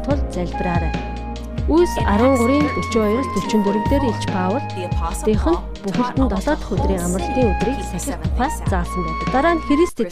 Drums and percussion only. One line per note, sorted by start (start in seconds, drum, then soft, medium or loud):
0.11 kick loud
0.11 closed hi-hat medium
0.33 closed hi-hat soft
0.52 closed hi-hat medium
0.75 kick medium
0.75 closed hi-hat medium
0.94 snare loud
0.94 closed hi-hat medium
1.16 closed hi-hat medium
1.36 closed hi-hat medium
1.58 kick medium
1.58 closed hi-hat soft
1.77 closed hi-hat medium
2.00 kick loud
2.00 closed hi-hat soft
2.19 closed hi-hat medium
2.41 closed hi-hat soft
2.54 closed hi-hat medium
2.61 snare loud
2.68 closed hi-hat medium
2.83 closed hi-hat medium
3.44 closed hi-hat medium
3.67 closed hi-hat medium
3.85 kick loud
3.85 closed hi-hat medium
4.08 closed hi-hat medium
4.27 snare loud
4.27 closed hi-hat medium
4.50 closed hi-hat soft
4.70 closed hi-hat medium
4.91 kick medium
4.91 closed hi-hat medium
5.11 closed hi-hat medium
5.33 kick loud
5.33 closed hi-hat soft
5.53 closed hi-hat medium
5.75 closed hi-hat medium
5.94 snare loud
5.94 closed hi-hat medium
6.17 kick medium
6.17 closed hi-hat soft
6.36 open hi-hat medium
6.77 kick loud
6.77 closed hi-hat medium
7.00 closed hi-hat soft
7.19 closed hi-hat medium
7.42 kick medium
7.42 closed hi-hat medium
7.61 snare loud
7.61 closed hi-hat medium
7.83 closed hi-hat soft
8.03 closed hi-hat medium
8.25 kick loud
8.25 closed hi-hat medium
8.44 closed hi-hat medium
8.66 kick loud
8.66 closed hi-hat soft
8.86 closed hi-hat medium
9.08 closed hi-hat soft
9.21 closed hi-hat medium
9.27 snare loud
9.35 closed hi-hat medium
9.49 closed hi-hat medium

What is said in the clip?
тул залбираарай. Үс 13-ын 42-с 44 дээр Илч Паул Хотынх нь бүхэлд нь 7 дахь өдрийн амралтын өдрийг сахих тухай заасан байдаг. Дараа нь Христэд